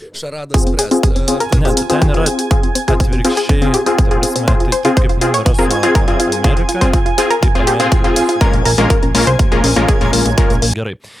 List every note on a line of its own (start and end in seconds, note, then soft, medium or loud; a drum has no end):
0.54 0.72 C4 medium
0.54 0.72 F4 medium
0.54 0.72 G#4 medium
0.54 0.61 G#4 medium
0.54 10.74 G#5 medium
0.54 kick loud
0.54 closed hi-hat soft
0.67 0.74 C4 medium
0.67 closed hi-hat soft
0.79 0.86 G#4 medium
0.79 closed hi-hat medium
0.91 1.09 C4 medium
0.91 0.98 C4 medium
0.91 1.09 F4 medium
0.91 1.09 G#4 medium
0.91 closed hi-hat soft
1.03 1.11 G#4 medium
1.03 kick loud
1.03 closed hi-hat soft
1.16 1.23 C4 medium
1.16 closed hi-hat soft
1.28 1.39 C4 medium
1.28 1.35 C4 medium
1.28 1.39 F4 medium
1.28 1.39 G#4 medium
1.28 closed hi-hat medium
1.40 1.47 A#4 medium
1.40 closed hi-hat soft
1.52 1.60 C4 medium
1.52 kick loud
1.52 closed hi-hat soft
1.65 1.82 C4 medium
1.65 1.82 F4 medium
1.65 1.72 G4 medium
1.65 1.82 G#4 loud
1.65 closed hi-hat soft
1.77 1.84 C4 medium
1.77 closed hi-hat medium
1.89 1.97 C4 medium
1.89 2.11 C4 medium
1.89 2.11 F4 medium
1.89 2.11 G#4 loud
1.89 closed hi-hat soft
2.02 2.09 G4 medium
2.02 kick loud
2.02 closed hi-hat soft
2.14 2.48 C4 medium
2.14 2.21 C4 medium
2.14 2.48 F4 medium
2.14 2.48 G#4 medium
2.14 closed hi-hat soft
2.26 2.34 C4 medium
2.26 closed hi-hat medium
2.39 closed hi-hat soft
2.51 2.68 C4 medium
2.51 2.58 C4 medium
2.51 2.68 F4 medium
2.51 2.68 G#4 medium
2.51 kick loud
2.51 closed hi-hat soft
2.63 2.70 C4 medium
2.63 closed hi-hat soft
2.75 2.83 C4 medium
2.75 closed hi-hat medium
2.88 3.05 C4 medium
2.88 3.05 F4 medium
2.88 3.05 G#4 medium
2.88 2.95 G#4 medium
2.88 kick medium
2.88 closed hi-hat soft
3.00 3.07 C4 medium
3.00 kick loud
3.00 closed hi-hat soft
3.13 3.20 C4 medium
3.13 closed hi-hat soft
3.25 3.36 C4 medium
3.25 3.32 C4 medium
3.25 3.36 F4 medium
3.25 3.36 G#4 medium
3.25 closed hi-hat medium
3.37 3.44 G#4 medium
3.37 closed hi-hat soft
3.49 3.57 C4 medium
3.49 kick loud
3.49 closed hi-hat soft
3.62 3.69 C4 medium
3.62 3.79 C4 medium
3.62 3.79 F4 medium
3.62 3.79 G#4 loud
3.62 closed hi-hat soft
3.74 3.81 G4 medium
3.74 closed hi-hat medium
3.86 3.93 C4 medium
3.86 4.08 C4 medium
3.86 4.08 F4 medium
3.86 4.08 G#4 loud
3.86 closed hi-hat soft
3.98 4.06 C4 medium
3.98 kick loud
3.98 closed hi-hat soft
4.11 4.45 C4 medium
4.11 4.45 F4 medium
4.11 4.18 G#4 medium
4.11 4.45 G#4 medium
4.11 closed hi-hat soft
4.23 4.30 C4 medium
4.23 closed hi-hat medium
4.36 4.43 C4 medium
4.36 closed hi-hat soft
4.48 4.65 C4 medium
4.48 4.65 F4 medium
4.48 4.65 G#4 medium
4.48 4.55 C5 medium
4.48 kick loud
4.48 closed hi-hat soft
4.60 4.67 F4 medium
4.60 closed hi-hat soft
4.72 4.80 C5 medium
4.72 closed hi-hat medium
4.85 5.02 C4 medium
4.85 5.02 F4 medium
4.85 4.92 F4 medium
4.85 5.02 G#4 medium
4.85 closed hi-hat soft
4.97 5.04 C5 medium
4.97 kick loud
4.97 closed hi-hat soft
5.09 5.16 F4 medium
5.09 closed hi-hat soft
5.21 5.33 C4 medium
5.21 5.33 F4 medium
5.21 5.29 F4 medium
5.21 5.33 G#4 medium
5.21 closed hi-hat medium
5.34 5.41 C#5 medium
5.34 closed hi-hat soft
5.46 5.53 F4 medium
5.46 kick loud
5.46 closed hi-hat soft
5.59 5.76 C4 medium
5.59 5.76 F4 medium
5.59 5.76 G#4 loud
5.59 5.66 A#4 medium
5.59 closed hi-hat soft
5.71 5.78 F4 medium
5.71 closed hi-hat medium
5.83 6.05 C4 medium
5.83 6.05 F4 medium
5.83 5.90 F4 medium
5.83 6.05 G#4 loud
5.83 closed hi-hat soft
5.95 6.03 A#4 medium
5.95 kick loud
5.95 closed hi-hat soft
6.08 6.42 C4 medium
6.08 6.15 F4 medium
6.08 6.42 F4 medium
6.08 6.42 G#4 medium
6.08 closed hi-hat soft
6.20 6.27 F4 medium
6.20 closed hi-hat medium
6.32 closed hi-hat soft
6.44 6.62 C4 medium
6.44 6.52 F4 medium
6.44 6.62 F4 medium
6.44 6.62 G#4 medium
6.44 kick loud
6.44 closed hi-hat soft
6.57 6.64 F4 medium
6.57 closed hi-hat soft
6.69 6.76 F4 medium
6.69 closed hi-hat medium
6.81 6.99 C4 medium
6.81 6.99 F4 medium
6.81 6.99 G#4 medium
6.81 6.88 C5 medium
6.81 kick medium
6.81 closed hi-hat soft
6.93 7.01 F4 medium
6.93 kick loud
6.93 closed hi-hat soft
7.06 7.13 F4 medium
7.06 closed hi-hat soft
7.18 7.29 C4 medium
7.18 7.25 F4 medium
7.18 7.29 F4 medium
7.18 7.29 G#4 medium
7.18 closed hi-hat medium
7.31 7.38 A#4 medium
7.31 closed hi-hat soft
7.42 7.50 F4 medium
7.42 kick loud
7.42 closed hi-hat soft
7.55 7.73 C4 medium
7.55 7.62 F4 medium
7.55 7.73 F4 medium
7.55 7.73 G#4 loud
7.55 closed hi-hat soft
7.67 7.75 G4 medium
7.67 closed hi-hat medium
7.80 8.01 C4 medium
7.80 7.87 F4 medium
7.80 8.01 F4 medium
7.80 8.01 G#4 loud
7.80 closed hi-hat soft
7.92 7.99 F4 medium
7.92 kick loud
7.92 closed hi-hat soft
8.04 8.38 C4 medium
8.04 8.11 F4 medium
8.04 8.38 F4 medium
8.04 8.38 G#4 medium
8.04 closed hi-hat soft
8.16 8.24 F4 medium
8.16 closed hi-hat medium
8.29 8.36 F4 medium
8.29 closed hi-hat soft
8.41 8.59 G#3 medium
8.41 8.59 A#3 medium
8.41 8.59 C#4 medium
8.41 8.59 F4 medium
8.41 8.48 A#4 medium
8.41 8.59 A#4 medium
8.41 kick loud
8.41 closed hi-hat soft
8.53 8.62 A#1 medium
8.53 8.60 A#3 medium
8.53 closed hi-hat soft
8.65 8.75 A#1 medium
8.65 8.73 A#4 medium
8.65 open hi-hat medium
8.78 8.87 A#1 medium
8.78 8.95 G#3 medium
8.78 8.85 A#3 medium
8.78 8.95 A#3 medium
8.78 8.95 C#4 medium
8.78 8.95 F4 medium
8.78 8.95 A#4 medium
8.78 closed hi-hat soft
8.90 8.97 A#4 medium
8.90 kick loud
8.90 closed hi-hat soft
9.03 9.12 A#1 medium
9.03 9.10 A#3 medium
9.03 closed hi-hat soft
9.03 high conga medium
9.15 9.24 A#1 medium
9.15 9.26 G#3 medium
9.15 9.22 A#3 medium
9.15 9.26 A#3 medium
9.15 9.26 C#4 medium
9.15 9.26 F4 medium
9.15 9.26 A#4 medium
9.15 open hi-hat medium
9.27 9.36 C2 medium
9.27 9.34 C5 medium
9.27 closed hi-hat soft
9.39 9.47 A#3 medium
9.39 kick loud
9.39 closed hi-hat soft
9.52 9.61 A#1 medium
9.52 9.69 G#3 medium
9.52 9.69 A#3 medium
9.52 9.69 C#4 medium
9.52 9.69 F4 medium
9.52 9.59 G#4 medium
9.52 9.69 A#4 loud
9.52 closed hi-hat soft
9.64 9.73 A#1 medium
9.64 9.71 A#3 medium
9.64 open hi-hat loud
9.64 high conga medium
9.76 9.85 A#1 medium
9.76 9.98 G#3 medium
9.76 9.98 A#3 medium
9.76 9.83 A#3 medium
9.76 9.98 C#4 medium
9.76 9.98 F4 medium
9.76 9.98 A#4 loud
9.76 closed hi-hat soft
9.88 9.96 G#4 medium
9.88 kick loud
9.88 closed hi-hat soft
10.01 10.10 A#1 medium
10.01 10.35 G#3 medium
10.01 10.08 A#3 medium
10.01 10.35 A#3 medium
10.01 10.35 C#4 medium
10.01 10.35 F4 medium
10.01 10.35 A#4 medium
10.01 closed hi-hat soft
10.13 10.22 A#1 loud
10.13 10.20 A#3 medium
10.13 open hi-hat medium
10.26 10.35 A#1 medium
10.26 closed hi-hat soft
10.37 10.55 G#3 medium
10.37 10.45 A#3 medium
10.37 10.55 A#3 medium
10.37 10.55 C#4 medium
10.37 10.55 F4 medium
10.37 10.55 A#4 medium
10.37 kick loud
10.37 closed hi-hat soft
10.50 10.59 A#1 medium
10.50 10.57 A#3 medium
10.50 closed hi-hat soft
10.62 10.72 A#1 loud
10.62 10.70 A#3 medium
10.62 open hi-hat medium